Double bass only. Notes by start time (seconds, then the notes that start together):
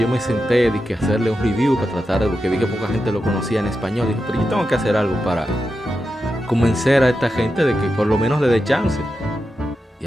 0.26 E1
0.64 A1
1.00 F#1
1.38 C#2
1.75 F#1
2.13 C2
2.50 G1
2.87 B1
3.24 F#1
3.62 B1
3.99 F#1
4.36 A1
4.74 A1
5.11 A1
5.48 B1
5.85 F#1
6.21 B1
6.60 E2
6.97 B1
7.34 E2
7.72 G1
8.09 D2
8.46 G1
8.84 D2
9.21 A1
9.57 D2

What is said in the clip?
yo me senté de que hacerle un review para tratar de, porque vi que poca gente lo conocía en español, dije, pero yo tengo que hacer algo para convencer a esta gente de que por lo menos le dé chance. Y